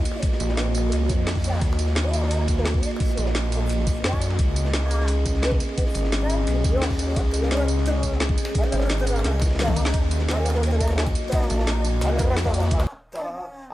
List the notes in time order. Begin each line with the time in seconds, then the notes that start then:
Already playing: A#3 F#4 D#5
0.05 closed hi-hat, ride, tambourine
0.14 ride
0.22 kick, closed hi-hat, ride
0.32 snare
0.40 A#1, closed hi-hat, ride, tambourine
0.49 snare
0.57 snare, closed hi-hat, ride
0.74 open hi-hat, ride, tambourine
0.92 C#2, closed hi-hat, ride
1.09 F2, kick, snare, closed hi-hat, ride, tambourine
1.27 snare, closed hi-hat, open hi-hat, tambourine
1.35 kick, snare
1.44 F2, closed hi-hat, ride, tambourine
1.61 D#2, kick, closed hi-hat, ride
1.79 closed hi-hat, ride, tambourine
1.86 snare
1.95 snare, closed hi-hat, ride
2.13 closed hi-hat, ride, tambourine
2.22 snare
2.31 closed hi-hat, ride
2.48 D#2, kick, snare, closed hi-hat, ride, tambourine
2.57 snare
2.65 snare, closed hi-hat, ride, tambourine
2.74 kick, snare
2.83 closed hi-hat, ride, tambourine
2.91 ride
3.00 kick, closed hi-hat, ride
3.08 snare
3.17 A#1, closed hi-hat, ride, tambourine
3.26 snare
3.35 snare, closed hi-hat, ride
3.52 open hi-hat, ride, tambourine
3.69 A#1, closed hi-hat, ride
3.87 kick, snare, closed hi-hat, ride, tambourine
4.04 F#2, snare, closed hi-hat, ride, tambourine
4.13 kick
4.21 closed hi-hat, ride, tambourine
4.30 ride
4.39 C#2 C#4 G#4, kick, closed hi-hat, ride
4.56 closed hi-hat, ride, tambourine
4.65 snare
4.74 snare, closed hi-hat, ride
4.90 closed hi-hat, ride, tambourine
5.00 snare
5.08 closed hi-hat, ride
5.25 C#2, kick, snare, closed hi-hat, ride, tambourine
5.34 snare
5.42 snare, closed hi-hat, ride, tambourine
5.52 kick, snare
5.60 closed hi-hat, ride, tambourine
5.69 ride
5.78 kick, closed hi-hat, ride
5.86 snare
5.94 G#1, closed hi-hat, ride, tambourine
6.04 snare
6.12 snare, closed hi-hat, ride
6.30 open hi-hat, ride, tambourine
6.47 B1, closed hi-hat, ride
6.64 D#2, kick, snare, closed hi-hat, ride, tambourine
6.81 snare, closed hi-hat, open hi-hat, tambourine
6.89 kick, snare
6.99 D#2, closed hi-hat, ride, tambourine
7.16 C#2, kick, closed hi-hat, ride
7.34 closed hi-hat, ride, tambourine
7.43 snare
7.51 snare, closed hi-hat, ride
7.68 closed hi-hat, ride, tambourine
7.78 snare
7.86 closed hi-hat, ride
8.03 C#2, kick, snare, closed hi-hat, ride, tambourine
8.11 snare
8.20 snare, closed hi-hat, ride, tambourine
8.29 kick, snare
8.38 closed hi-hat, ride, tambourine
8.46 ride
8.54 kick, closed hi-hat, ride
8.63 snare
8.72 G#1, closed hi-hat, ride, tambourine
8.81 snare
8.89 snare, closed hi-hat, ride
9.06 open hi-hat, ride, tambourine
9.16 tambourine
9.24 C#2, snare, closed hi-hat
9.41 kick, snare, closed hi-hat, ride, tambourine
9.45 snare, ride
9.50 snare, ride
9.55 snare, ride
9.59 snare, closed hi-hat, open hi-hat, high tom, tambourine
9.67 kick, snare, high tom
9.76 C#2, closed hi-hat, ride, tambourine
9.85 snare
9.94 D#2 A#3 F#4 D#5, kick, closed hi-hat, ride
10.11 closed hi-hat, ride, tambourine
10.19 snare
10.28 snare, closed hi-hat, ride
10.45 closed hi-hat, ride, tambourine
10.54 snare
10.63 closed hi-hat, ride
10.80 D#2, kick, snare, closed hi-hat, ride, tambourine
10.89 snare
10.98 snare, closed hi-hat, ride, tambourine
11.07 kick, snare
11.15 closed hi-hat, ride, tambourine
11.24 ride
11.32 kick, closed hi-hat, ride
11.41 snare
11.50 A#1, closed hi-hat, ride, tambourine
11.59 snare
11.67 snare, closed hi-hat, ride
11.85 open hi-hat, ride, tambourine
12.02 C#2, closed hi-hat, ride
12.19 F2, kick, snare, closed hi-hat, ride, tambourine
12.37 snare, closed hi-hat, open hi-hat, tambourine
12.45 kick, snare
12.54 F2, closed hi-hat, ride, tambourine
12.71 D#2, kick, closed hi-hat, ride